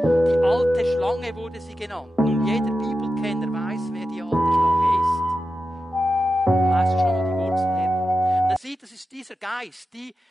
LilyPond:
<<
  \new Staff \with { instrumentName = "Flute" } { \time 4/4 \key e \minor \tempo 4 = 56 b'4 r2. | b''4 r8 g''8 fis''8 e''8 fis''8 fis''8 | }
  \new Staff \with { instrumentName = "Upright piano" } { \clef bass \time 4/4 \key e \minor e,2 d,2 | e,2 fis,2 | }
>>